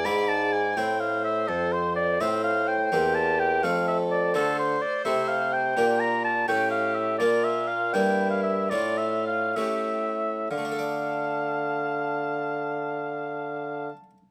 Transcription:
X:1
M:6/8
L:1/16
Q:3/8=83
K:Flyd
V:1 name="Oboe"
b2 a2 ^g2 =g2 f2 e2 | A2 c2 d2 e2 f2 g2- | g2 a2 g2 f2 e2 d2 | [K:Dm] A2 c2 d2 e2 f2 g2- |
g2 b2 a2 g2 f2 e2 | d2 e2 f2 g3 f e2 | d2 e2 f2 e6 | f12- |
f12 |]
V:2 name="Violin"
d6 c6- | c6 c6 | G6 A6 | [K:Dm] c12 |
B6 G6 | F6 E6 | F6 G3 z3 | a12- |
a12 |]
V:3 name="Harpsichord"
[B,Ed]6 [CEc]6 | z6 [CFc]6 | [_B,Cc]6 [A,CA]6 | [K:Dm] [A,FA]6 [A,EA]6 |
[B,DG]6 [A,^CA]6 | [B,DF]6 [B,DE]6 | [A,DF]6 [A,^CG]6 | [D,A,DAd]12- |
[D,A,DAd]12 |]
V:4 name="Harpsichord" clef=bass
^G,,6 A,,6 | F,,6 A,,6 | E,,6 F,,6 | [K:Dm] D,4 z2 C,6 |
B,,6 A,,6 | B,,6 G,,6 | A,,6 A,,6 | z12 |
z12 |]
V:5 name="Bassoon" clef=bass
^G,,6 A,,6 | F,,6 A,,6 | E,,6 F,,6 | [K:Dm] D,4 z2 C,6 |
B,,6 A,,6 | B,,6 G,,6 | A,,6 A,,6 | D,12- |
D,12 |]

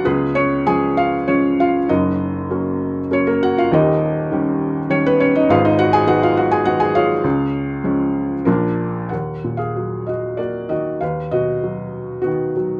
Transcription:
X:1
M:3/4
L:1/16
Q:1/4=98
K:C#mix
V:1 name="Felt piano"
[B,EGB]2 [Cc]2 [Gg]2 [Ee]2 [Cc]2 [Ee]2 | [DFAd]8 c [A,A] [Ff] [Ee] | [D=GAd]8 c [B,B] [Cc] [Dd] | [EGBe] [Dd] [Ff] [Gg] [Ff] [Ee] [Ff] [Gg] [Ff] [Gg] [EGce]2- |
[EGce]8 [=DA]4 | [K:Ebm] [Bg]3 [Af]3 [Ge]2 [G=d]2 [Ge]2 | [=Bf]2 [^F^d]6 [=B,F]4 |]
V:2 name="Felt piano" clef=bass
C,,4 [E,G,C]4 [E,G,]4 | [F,,,F,,]4 [F,A,C]4 [F,A,C]4 | [D,,,D,,]4 [D,=G,C]4 [D,G,C]4 | [G,,,G,,]4 [D,G,B,]4 [D,G,B,]4 |
C,,4 [E,G,C]4 [A,,,A,,]4 | [K:Ebm] E,,2 B,,2 G,4 B,2 E,2 | ^D,,2 =B,,2 ^F,4 ^D,2 F,2 |]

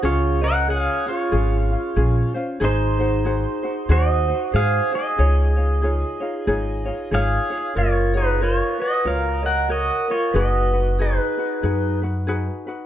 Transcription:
X:1
M:4/4
L:1/8
Q:"Swing" 1/4=93
K:Db
V:1 name="Pedal steel guitar"
[Fd] [Bg] [Af] [Fd]4 z | [Ec]4 [Ge]2 [Af] [Ae]- | [Ae]6 [Af]2 | [K:F#] [Ec] [DB] [Ec] [Fd] [Ae] [Af] [Fd] [Ec] |
[Fd]2 [DB]3 z3 |]
V:2 name="Vibraphone"
A e d A4 z | A4 c2 c A- | A6 d2 | [K:F#] A G A B c d A A |
B2 G3 z3 |]
V:3 name="Ukulele"
[DFA] [Dc] [DFA] [DF] [DFA] [DF] [DFA] [DFc] | [EGAc] [EGc] [EGAc] [EGc] [EGAc] [EGc] [EGAc] [EGc] | [EFAd] [EFd] [EFAd] [EFd] [EFAd] [EFd] [EFAd] [EFd] | [K:F#] [EAc] [EFc] [EAc] [Fc] [EFAc] [Fc] [FAc] [Ec] |
[DFGB] [DFB] [DFGB] [DFB] [DFGB] [DFB] [DFGB] [DFB] |]
V:4 name="Upright bass" clef=bass
D,,4 A,,,2 B,,, z | A,,,4 E,,2 A,, z | D,,4 A,,,2 A,,, z | [K:F#] F,,,4 C,,4 |
F,,,4 F,,4 |]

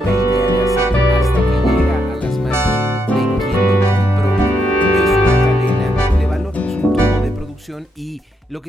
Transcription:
X:1
M:4/4
L:1/8
Q:"Swing" 1/4=138
K:G
V:1 name="Trumpet section"
z3 [GBdf] z4 | z3 [Acdf]3 z2 | z [GBdf]3 [GBdf] z3 | [GBdf] z2 [GBdf] z4 |
[GBdf] z6 z |]
V:2 name="Saxophone section"
[G,DFB]4 [B,FGd] [G,DFB] [F,B,DA] [F,CDA]- | [F,CDA]2 z4 [E,A,CG] [F,CDA] | [G,DFB]2 z [D,B,FG]4- [D,B,FG]- | [D,B,FG]6 z2 |
z8 |]
V:3 name="Grand piano"
z6 z [A,CEF] | z6 [A,CEF] z | z4 [A,B,Df]3 z | z6 z [G,,A,B,DF] |
[A,B,DF] z6 z |]
V:4 name="Steel-string acoustic guitar"
[G,,F,B,D] z [G,,F,B,D] z [G,,F,B,D] z [G,,F,B,D] z | [D,A,CF] z [D,A,CF] z [D,A,CF] z [D,A,CF] z | [G,,F,B,D] z [G,,F,B,D] z [G,,F,B,D] z [G,,F,B,D] z | [G,,F,B,D] z [G,,F,B,D] z [G,,F,B,D] z [G,,F,B,D] z |
[G,,F,B,D] z6 z |]
V:5 name="Upright bass" clef=bass
G,,,4 B,,,4 | D,,2 C,,2 A,,3 A,, | G,,4 D,,3 _A,,, | B,,,3 F,,, D,,4 |
G,,, z6 z |]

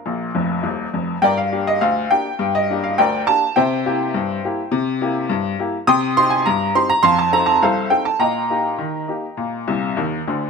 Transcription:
X:1
M:2/4
L:1/16
Q:1/4=103
K:Gm
V:1 name="Upright piano"
[Bfb]6 z2 | [Bdg] f2 e f2 g2- | g e2 f [Bdg]2 a2 | [c=eg]8- |
[c=eg]6 z2 | [K:Eb] [gc'e']2 c' a b2 c' b | [f=ac'] a b a [=Acf]2 g a | [egb]8- |
[egb]6 z2 |]
V:2 name="Upright piano"
[B,,,B,,]2 [F,,,F,,]2 [E,,,E,,]2 [F,,,F,,]2 | G,,2 [B,DG]2 D,,2 [B,DG]2 | G,,2 [B,DG]2 D,,2 [B,DG]2 | C,2 [B,=EG]2 G,,2 [B,EG]2 |
C,2 [B,=EG]2 G,,2 [B,EG]2 | [K:Eb] C,2 [CEG]2 G,,2 [CEG]2 | F,,2 [CE=A]2 C,,2 [CEA]2 | B,,2 [B,EG]2 E,2 [B,EG]2 |
B,,2 [C,,C,]2 [E,,E,]2 [D,,D,]2 |]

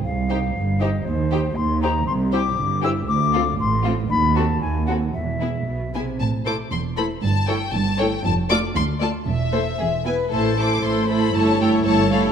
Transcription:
X:1
M:2/4
L:1/8
Q:1/4=118
K:Cphr
V:1 name="Flute"
f3 e | c2 c' b | [K:Am] c' d'2 e' | d'2 c' z |
b a ^g ^f | e3 z | z4 | z4 |
z4 | z4 | z4 | z4 |]
V:2 name="Violin section"
z c z c | z c z c | [K:Am] z c z c | z A z A |
z A z A | z ^G z [G^g] | a d' c' b | a g a g |
a d' c' a | e3 ^g | a d' c' b | a g a f |]
V:3 name="Violin section"
z G z G | z G z G | [K:Am] z G z G | z F z F |
z ^F z F | z E z E | z [Ac] z [Ac] | z [A^c] z [Ac] |
z [Ad] z [Ad] | z [Ac] ^G B | [Ac] [Ac] [Ac] [Ac] | [A^c] [Ac] [Ac] [Ac] |]
V:4 name="Viola section"
z E z E | z E z E | [K:Am] z E z E | z C z C |
z ^B, z B, | z B, z B, | z [A,E] z [A,E] | z [A,E] z [A,E] |
z [A,F] z [A,F] | z [A,E] z [B,E] | [A,E] [A,E] [A,E] [A,E] | [A,E] [A,E] [A,E] [A,E] |]
V:5 name="Cello section" clef=bass
C,,2 G,,2 | E,,2 E,,2 | [K:Am] C,,2 G,,2 | D,,2 A,,2 |
^D,,2 D,,2 | E,,2 B,, C, | A,,2 E,,2 | G,,2 G,,2 |
F,,2 D,,2 | E,,2 E,,2 | A,,2 A,,2 | G,,2 G,,2 |]
V:6 name="Double bass section" clef=bass
C,,2 G,,,2 | E,,2 E,,2 | [K:Am] C,,2 G,,,2 | D,,2 A,,,2 |
^D,,2 D,,2 | E,,,2 B,,,2 | A,,,2 E,,,2 | G,,,2 G,,,2 |
F,,,2 D,,2 | E,,,2 E,,,2 | A,,,2 A,,,2 | G,,,2 G,,,2 |]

